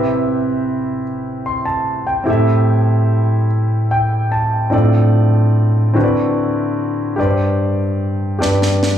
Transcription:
0.00 1.01 C3 medium
0.00 2.22 C4 medium
0.00 2.23 E4 soft
0.00 2.24 G4 soft
0.00 2.25 B4 soft
0.00 2.25 E5 medium
1.46 1.65 C6 soft
1.65 2.05 A5 medium
2.07 2.46 G5 soft
2.24 3.46 A2 soft
2.24 4.67 C4 medium
2.24 4.68 E4 medium
2.24 4.68 G4 medium
2.28 4.69 A4 soft
2.28 4.70 E5 medium
3.91 4.29 G5 medium
4.32 4.70 A5 medium
4.70 5.91 A2 medium
4.70 5.92 C4 medium
4.70 5.95 D4 soft
4.70 4.79 E4 soft
4.70 5.95 A4 soft
4.70 5.96 D5 medium
4.78 5.98 F4 soft
5.94 7.14 D3 medium
5.94 7.17 C4 medium
5.94 7.17 E4 soft
5.94 7.18 F#4 medium
5.94 7.16 B4 medium
5.94 6.03 C5 soft
6.04 7.18 D5 medium
7.16 8.36 G2 soft
7.16 8.37 G4 medium
7.16 7.24 B4 soft
7.16 8.40 D5 medium
7.24 8.44 C5 soft
8.39 8.97 G2 medium
8.39 8.97 G4 medium
8.39 8.97 B4 soft
8.39 8.97 D5 medium
8.39 snare soft
8.62 snare soft
8.83 snare medium

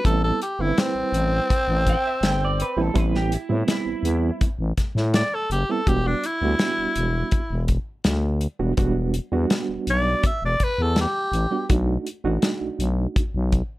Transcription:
0.04 0.32 A1 loud
0.04 0.41 G3 medium
0.04 0.41 B3 medium
0.04 0.41 C4 medium
0.04 0.41 E4 medium
0.04 0.22 A4 medium
0.04 kick loud
0.04 closed hi-hat medium
0.24 0.40 A4 medium
0.42 0.63 G4 medium
0.42 closed hi-hat soft
0.59 0.73 G1 medium
0.59 1.56 G3 medium
0.59 1.57 C4 medium
0.59 1.57 E4 medium
0.59 0.81 E4 medium
0.59 1.56 B4 medium
0.78 2.93 C4 loud
0.78 snare loud
0.78 closed hi-hat medium
0.95 1.04 A1 soft
1.12 1.40 A1 medium
1.12 closed hi-hat medium
1.50 kick loud
1.50 closed hi-hat medium
1.68 1.96 A1 loud
1.87 2.06 G5 medium
1.87 kick medium
1.87 closed hi-hat medium
2.07 2.26 E5 medium
2.21 2.63 G1 medium
2.21 snare loud
2.21 closed hi-hat medium
2.26 2.43 G5 medium
2.45 2.60 D5 medium
2.60 2.81 B4 medium
2.60 closed hi-hat medium
2.77 2.91 A1 medium
2.77 2.89 G3 medium
2.77 2.90 B3 medium
2.77 2.89 C4 medium
2.77 2.90 E4 medium
2.81 2.98 A4 medium
2.94 3.37 A1 loud
2.94 3.31 G3 medium
2.94 3.32 B3 medium
2.94 3.32 C4 medium
2.94 3.32 E4 medium
2.94 3.15 B4 medium
2.94 kick loud
2.94 closed hi-hat medium
3.15 3.34 G4 medium
3.15 snare soft
3.32 3.68 E4 medium
3.32 closed hi-hat medium
3.49 3.64 A2 medium
3.49 4.47 G3 medium
3.49 4.47 B3 medium
3.49 4.47 C4 medium
3.49 4.47 E4 medium
3.68 4.41 E4 medium
3.68 snare medium
3.68 closed hi-hat medium
3.86 3.95 A1 soft
4.03 4.31 E2 medium
4.03 closed hi-hat medium
4.41 kick loud
4.41 closed hi-hat medium
4.59 4.73 A1 medium
4.77 kick medium
4.77 snare soft
4.77 closed hi-hat medium
4.95 5.23 A2 medium
4.95 snare soft
5.14 5.36 D5 medium
5.14 snare loud
5.14 closed hi-hat medium
5.35 5.50 A4 medium
5.50 5.64 F#1 medium
5.50 5.73 G4 medium
5.50 closed hi-hat medium
5.69 5.81 G3 medium
5.69 5.81 B3 medium
5.69 5.81 C4 medium
5.69 5.82 E4 medium
5.69 5.90 A4 medium
5.87 6.15 E1 loud
5.87 6.23 G3 medium
5.87 6.24 B3 medium
5.87 6.24 D4 medium
5.87 6.24 F#4 medium
5.87 6.09 G4 medium
5.87 kick loud
5.87 closed hi-hat medium
6.07 6.27 D4 medium
6.24 7.66 E4 medium
6.24 closed hi-hat medium
6.41 6.55 D2 medium
6.41 7.39 G3 medium
6.41 7.39 B3 medium
6.41 7.39 D4 medium
6.41 7.39 F#4 medium
6.59 snare loud
6.59 closed hi-hat medium
6.79 6.87 E1 soft
6.96 7.24 E1 medium
6.96 closed hi-hat medium
7.31 kick loud
7.31 closed hi-hat medium
7.51 7.78 E1 medium
7.68 kick medium
7.68 closed hi-hat medium
8.04 8.47 D2 medium
8.04 snare medium
8.04 closed hi-hat medium
8.41 closed hi-hat medium
8.59 8.74 E1 medium
8.59 8.72 G3 medium
8.59 8.72 B3 medium
8.59 8.72 D4 medium
8.59 8.72 F#4 medium
8.77 9.20 E1 medium
8.77 9.14 G3 medium
8.77 9.15 B3 medium
8.77 9.15 D4 medium
8.77 9.15 F#4 medium
8.77 kick loud
8.77 closed hi-hat medium
9.14 closed hi-hat medium
9.32 9.46 E2 medium
9.32 10.30 G3 medium
9.32 10.30 B3 medium
9.32 10.30 D4 medium
9.32 10.30 F#4 medium
9.50 snare loud
9.50 closed hi-hat medium
9.69 9.78 E1 soft
9.87 10.15 B1 medium
9.87 10.24 D5 medium
9.87 closed hi-hat medium
10.23 10.43 E5 medium
10.23 kick loud
10.23 closed hi-hat medium
10.42 10.56 E1 medium
10.42 10.65 D5 medium
10.60 10.84 B4 medium
10.60 kick medium
10.60 closed hi-hat medium
10.78 11.06 E2 medium
10.83 10.98 A4 medium
10.96 snare loud
10.96 closed hi-hat medium
11.01 11.70 G4 medium
11.32 11.47 A1 medium
11.32 closed hi-hat medium
11.51 11.64 G3 medium
11.51 11.64 B3 medium
11.51 11.64 D4 medium
11.51 11.64 F#4 medium
11.69 11.98 B1 loud
11.69 12.06 A3 medium
11.69 12.07 D4 medium
11.69 12.07 D#4 medium
11.69 12.07 F#4 medium
11.69 kick loud
11.69 closed hi-hat medium
12.07 closed hi-hat medium
12.24 12.38 A1 loud
12.24 13.22 A3 medium
12.24 13.22 D4 medium
12.24 13.22 D#4 medium
12.24 13.22 F#4 medium
12.42 snare loud
12.42 closed hi-hat medium
12.61 12.70 B1 soft
12.79 13.07 B1 medium
12.79 closed hi-hat medium
13.16 kick loud
13.16 closed hi-hat medium
13.34 13.62 B1 medium
13.52 kick medium
13.52 closed hi-hat medium

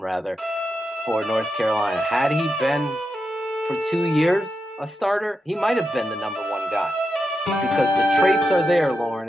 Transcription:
0.38 1.23 E5 medium
1.22 1.42 D5 medium
1.43 1.80 D5 medium
1.78 1.98 D#5 medium
1.98 2.40 E5 medium
2.39 2.63 D5 medium
2.61 3.09 B4 medium
3.09 3.16 B4 soft
3.14 4.75 A4 medium
5.54 5.85 E5 medium
5.87 6.37 D5 medium
6.35 7.17 E5 medium
7.15 7.54 D5 medium
7.46 9.21 G3 soft
7.52 8.91 G5 medium
7.71 9.21 D4 soft
7.96 9.21 G4 soft
8.17 9.21 A4 soft
8.42 9.21 D5 soft

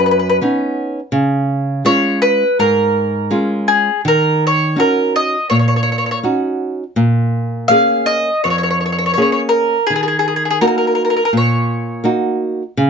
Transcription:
0.00 0.39 F#2 medium
0.06 0.10 B4 soft
0.11 0.18 B4 medium
0.19 0.27 B4 soft
0.30 0.36 B4 medium
0.41 0.99 B3 soft
0.41 0.99 C#4 soft
0.41 1.00 D#4 soft
1.12 1.82 C#3 medium
1.85 2.43 G#3 soft
1.85 2.43 C#4 soft
1.85 2.43 F4 soft
1.85 2.20 C#5 medium
2.22 2.58 B4 medium
2.59 3.29 G#2 medium
2.59 3.65 A#4 medium
3.31 3.88 G#3 soft
3.31 3.89 C#4 soft
3.31 3.89 F4 soft
3.68 4.00 G#4 medium
4.05 4.75 D#3 medium
4.05 4.44 A#4 medium
4.47 4.79 C#5 medium
4.76 5.35 C#4 soft
4.76 5.35 D#4 soft
4.76 5.36 F#4 soft
4.76 5.13 A#4 medium
5.16 5.48 D#5 medium
5.50 6.22 A#2 medium
5.50 5.57 C#5 medium
5.59 5.65 C#5 soft
5.68 5.74 C#5 soft
5.76 5.82 C#5 soft
5.83 5.89 C#5 medium
5.92 5.97 C#5 soft
5.98 6.04 C#5 soft
6.06 6.10 C#5 soft
6.11 6.18 C#5 medium
6.23 6.82 C#4 soft
6.23 6.83 D#4 soft
6.23 6.83 F#4 soft
6.96 7.68 A#2 medium
7.68 8.28 A#3 soft
7.68 8.29 C#4 soft
7.68 8.30 G#4 soft
7.68 8.08 F5 medium
8.06 8.43 D#5 loud
8.44 9.15 F2 medium
8.44 8.49 C#5 medium
8.50 8.57 C#5 soft
8.58 8.62 C#5 medium
8.63 8.69 C#5 soft
8.71 8.79 C#5 medium
8.81 8.84 C#5 soft
8.86 8.91 C#5 soft
8.92 8.97 C#5 soft
8.98 9.05 C#5 medium
9.06 9.12 C#5 medium
9.14 9.75 A#3 soft
9.14 9.21 C#5 medium
9.18 9.76 C#4 soft
9.18 9.76 G#4 soft
9.22 9.31 C#5 soft
9.32 9.41 C#5 medium
9.49 9.84 A#4 medium
9.87 10.60 D#3 soft
9.87 9.94 G#4 medium
9.96 10.02 G#4 medium
10.03 10.07 G#4 soft
10.08 10.18 G#4 soft
10.19 10.27 G#4 medium
10.28 10.35 G#4 soft
10.36 10.43 G#4 soft
10.45 10.49 G#4 soft
10.51 10.58 G#4 medium
10.61 11.19 A#3 soft
10.61 11.20 D#4 soft
10.61 11.19 F#4 medium
10.61 10.66 A#4 medium
10.67 10.76 A#4 medium
10.78 10.85 A#4 soft
10.87 10.94 A#4 soft
10.95 11.02 A#4 soft
11.05 11.09 A#4 soft
11.10 11.15 A#4 soft
11.16 11.23 A#4 soft
11.25 11.31 A#4 medium
11.33 12.03 A#2 medium
11.37 12.03 C#5 medium
12.04 12.62 A#3 soft
12.04 12.62 D#4 soft
12.04 12.62 F#4 soft
12.77 12.89 C#3 medium

